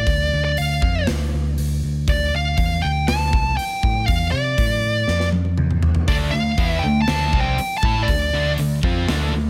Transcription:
Already playing: D5
0.07 D2, kick, open hi-hat
0.34 D2
0.45 D5
0.57 D2 F5, open hi-hat
0.82 F2, kick
1.07 D2, snare, open hi-hat
1.33 D2
1.58 D2, open hi-hat
1.83 D2
2.08 D2 D5, kick, open hi-hat
2.34 D2 F5
2.58 E2, kick, open hi-hat
2.82 D2 G5
3.08 D2 A5, snare, open hi-hat
3.33 C2, kick
3.57 G5, muted picked electric bass stroke, open hi-hat
3.83 A2, kick
4.06 E2 F5, kick, open hi-hat
4.32 C3 D5
4.58 A2, kick, open hi-hat
5.08 F2, snare
5.20 snare
5.32 high tom
5.45 high tom
5.58 E2, mid tom
5.71 mid tom
5.83 floor tom
5.95 floor tom
6.08 D2 D3 A3 D4 D5, kick, open hi-hat
6.31 D2 D3 A3 F5
6.58 E2 E3 B3 E4, kick, open hi-hat
6.70 E5
6.79 G5
6.83 D2 D3 A3
7.02 A5
7.08 D2 D3 A3 D4, snare, open hi-hat
7.33 C2 C3 G3 C4, kick
7.41 G5
7.58 muted distorted electric guitar stroke, muted picked electric bass stroke, open hi-hat
7.78 A5
7.83 A2 A3 E4 A4, kick
8.03 D5
8.08 D2 D3 A3, kick, open hi-hat
8.33 D2 D3 A3 D4
8.58 D2 D3 A3, open hi-hat
8.83 F2 F3 C4 F4, kick
9.08 D2 D3 A3 D4, snare, open hi-hat
9.32 D2 D3 A3

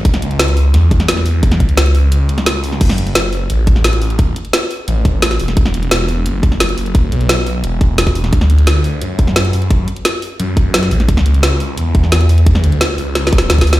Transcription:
0.05 C#2, kick, closed hi-hat
0.14 snare, closed hi-hat
0.22 C#2, closed hi-hat
0.31 closed hi-hat
0.39 snare, closed hi-hat
0.48 closed hi-hat
0.57 open hi-hat
0.74 E2, snare, closed hi-hat
0.91 kick, closed hi-hat
1.00 snare, closed hi-hat
1.08 snare, closed hi-hat
1.17 snare
1.26 E2, open hi-hat
1.43 kick, closed hi-hat
1.52 snare, closed hi-hat
1.60 C#2, kick, closed hi-hat
1.69 closed hi-hat
1.77 snare, closed hi-hat
1.86 closed hi-hat
1.95 open hi-hat
2.12 C#2, closed hi-hat
2.29 closed hi-hat
2.38 snare, closed hi-hat
2.46 C#2, snare, closed hi-hat
2.64 open hi-hat
2.72 snare
2.81 F#1, kick, closed hi-hat, crash
2.90 snare
2.98 F#1, closed hi-hat
3.07 closed hi-hat
3.15 snare, closed hi-hat
3.33 open hi-hat
3.50 A1, closed hi-hat
3.67 kick, closed hi-hat
3.76 snare
3.84 snare, closed hi-hat
3.93 closed hi-hat
4.02 A1, open hi-hat
4.10 closed hi-hat
4.19 kick, closed hi-hat
4.36 closed hi-hat
4.45 closed hi-hat
4.53 snare, closed hi-hat
4.71 open hi-hat
4.88 A1, closed hi-hat
5.05 kick, closed hi-hat
5.22 snare, closed hi-hat
5.31 snare, closed hi-hat
5.39 E1, open hi-hat
5.48 snare, closed hi-hat
5.57 E1, kick, closed hi-hat
5.65 snare
5.74 E1, closed hi-hat
5.83 closed hi-hat
5.91 snare, closed hi-hat
6.09 open hi-hat
6.26 F#1, closed hi-hat
6.43 kick, closed hi-hat
6.52 snare
6.60 snare, closed hi-hat
6.69 closed hi-hat
6.77 F#1, open hi-hat
6.86 closed hi-hat
6.95 kick, closed hi-hat
7.12 B1, closed hi-hat
7.21 closed hi-hat
7.29 snare, closed hi-hat
7.47 open hi-hat
7.64 E1, closed hi-hat
7.81 kick, closed hi-hat
7.98 snare, closed hi-hat
8.07 kick, snare, closed hi-hat
8.15 open hi-hat
8.24 snare, closed hi-hat
8.33 D2, kick, closed hi-hat
8.41 snare
8.50 D2, closed hi-hat
8.58 closed hi-hat
8.67 snare, closed hi-hat
8.84 open hi-hat
9.02 F#2, closed hi-hat
9.19 kick, closed hi-hat
9.27 snare
9.36 snare, closed hi-hat
9.45 closed hi-hat
9.53 F#2, open hi-hat
9.62 closed hi-hat
9.70 kick, closed hi-hat
9.88 closed hi-hat
9.96 closed hi-hat
10.05 snare, closed hi-hat
10.22 open hi-hat
10.40 F#2, closed hi-hat
10.57 kick, closed hi-hat
10.74 snare, closed hi-hat
10.83 snare, closed hi-hat
10.91 A1, open hi-hat
11.00 snare, closed hi-hat
11.08 C#2, kick, closed hi-hat
11.17 snare
11.26 C#2, closed hi-hat
11.34 closed hi-hat
11.43 snare, closed hi-hat
11.60 open hi-hat
11.78 E2, closed hi-hat
11.95 kick, closed hi-hat
12.03 snare
12.12 snare, closed hi-hat
12.21 closed hi-hat
12.29 E2, open hi-hat
12.38 closed hi-hat
12.46 kick, closed hi-hat
12.55 snare
12.64 D2, closed hi-hat
12.72 closed hi-hat
12.81 snare, closed hi-hat
12.98 C#2, open hi-hat
13.15 snare, closed hi-hat
13.27 snare
13.33 kick, closed hi-hat
13.38 snare
13.50 D2, snare, closed hi-hat
13.58 kick, snare, closed hi-hat
13.67 open hi-hat
13.73 snare, closed hi-hat

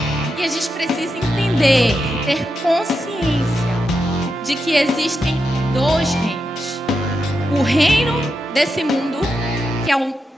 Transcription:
Already playing: D1 D2 F3 D4 E4 A4
0.07 tambourine
0.23 closed hi-hat
0.55 closed hi-hat, tambourine
0.89 snare, closed hi-hat
1.21 A#1 A#2, kick, closed hi-hat, tambourine
1.40 tambourine
1.57 closed hi-hat
1.89 D1 D2, kick, closed hi-hat, tambourine
2.07 tambourine
2.22 closed hi-hat
2.56 closed hi-hat, tambourine
2.90 snare, closed hi-hat
3.22 A#1 A#2, kick, closed hi-hat, tambourine
3.41 tambourine
3.56 closed hi-hat
3.89 F1 F2 C3 F3 F4 C5, kick, closed hi-hat, tambourine
4.07 tambourine
4.22 closed hi-hat
4.56 closed hi-hat, tambourine
4.89 snare, closed hi-hat
5.21 C2 C3, kick, closed hi-hat, tambourine
5.39 tambourine
5.55 closed hi-hat
5.88 F1 F2, kick, closed hi-hat, tambourine
6.07 tambourine
6.22 closed hi-hat
6.56 closed hi-hat, tambourine
6.89 G1 G2, snare, closed hi-hat, tambourine
7.23 closed hi-hat, tambourine
7.41 tambourine
7.56 closed hi-hat
7.88 D1 D2 D4 E4 A4, kick, closed hi-hat, tambourine
8.09 tambourine
8.23 closed hi-hat
8.55 closed hi-hat, tambourine
8.89 snare, closed hi-hat
9.22 A#1 A#2, kick, closed hi-hat, tambourine
9.40 tambourine
9.57 closed hi-hat

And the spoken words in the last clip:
E a gente precisa entender, ter consciência de que existem dois reinos. O reino desse mundo, que é um